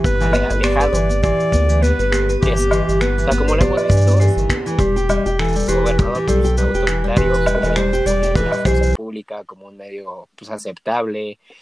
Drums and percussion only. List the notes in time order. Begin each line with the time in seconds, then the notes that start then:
0.04 kick, cabasa
0.21 cabasa
0.33 cabasa, low woodblock
0.50 cabasa
0.64 finger snap, cabasa
0.81 cabasa
0.95 cabasa
1.10 cabasa
1.24 kick, cabasa
1.40 cabasa
1.52 kick, cabasa
1.69 cabasa
1.84 cabasa
2.00 cabasa
2.12 finger snap, cabasa
2.29 cabasa
2.43 kick, cabasa
2.59 cabasa
2.71 cabasa, low woodblock
2.89 cabasa
3.01 finger snap, cabasa
3.19 cabasa
3.31 cabasa
3.48 cabasa
3.61 kick, cabasa
3.77 cabasa, low woodblock
3.90 kick, cabasa
3.97 cabasa
4.01 cabasa
4.07 cabasa
4.11 cabasa
4.16 cabasa
4.21 cabasa
4.38 cabasa
4.50 finger snap, kick, cabasa
4.67 cabasa
4.79 kick, cabasa
4.97 cabasa
5.10 cabasa, low woodblock
5.26 cabasa
5.39 finger snap, cabasa
5.44 cabasa
5.48 cabasa
5.52 cabasa
5.56 cabasa
5.60 cabasa
5.63 cabasa
5.66 cabasa
5.68 cabasa
5.86 cabasa
5.99 kick, cabasa
6.15 cabasa
6.28 kick, cabasa
6.45 cabasa
6.57 cabasa
6.75 cabasa
6.87 finger snap, cabasa
7.17 kick, cabasa
7.34 cabasa
7.46 cabasa, low woodblock
7.55 low woodblock
7.63 cabasa, low woodblock
7.69 low woodblock
7.76 finger snap, cabasa
7.93 cabasa
8.07 cabasa
8.23 cabasa
8.35 kick, cabasa
8.52 cabasa, low woodblock
8.65 kick, cabasa
8.83 cabasa
8.86 cabasa
8.89 cabasa
8.92 cabasa